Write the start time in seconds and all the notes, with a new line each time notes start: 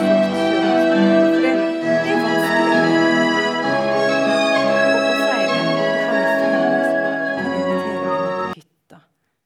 0.00 G1 G2 E3 B3 E4 E5 G6
0.30 G3 B3 G4 G5
0.62 G3 B3 F#4 F#5
0.77 E4 E5
0.91 G1 G2 D4 D5
1.05 E4 E5
1.21 G3 B3
1.36 D4 D5
1.52 G3 B3 E4 E5
1.82 E1 E2 E3 G#3 B3 E4 E5 G#6
2.12 G#3 B3 G#4 G#5
2.28 B4 B5
2.43 G#3 B3 A#4 A#5
2.73 E1 E2 G#4 G#5
2.87 B4 B5
3.04 G#3 B3
3.35 G#3 B3
3.63 C#2 E3 G#3 C#4 G#4 C#5 G#5 G#6
3.93 G#3 C#4 C#5 C#6
4.10 E5 E6
4.25 G#3 C#4 D#5 D#6
4.55 C#2 C#5 C#6
4.70 E5 E6
4.85 G#3 C#4
5.18 G#3 C#4
5.48 E1 E2 E3 G#3 C#4 C#5 C#6 G#6
5.78 G#3 C#4 B4 B5
6.10 G#3 C#4 A#4 A#5
6.40 E1 E2 G#4 G#5
6.55 F#4 F#5
6.71 G#3 C#4
6.87 E4 E5
7.03 G#3 C#4 F#4 F#5
7.21 G#4 G#5
7.36 F#1 F#2 F#3 C#4 B4 C#5 B5
7.70 F#3 C#4 A#4 A#5 C#6
8.05 F#3 C#4 D#6
8.23 E6
8.38 F#1 F#2 D#6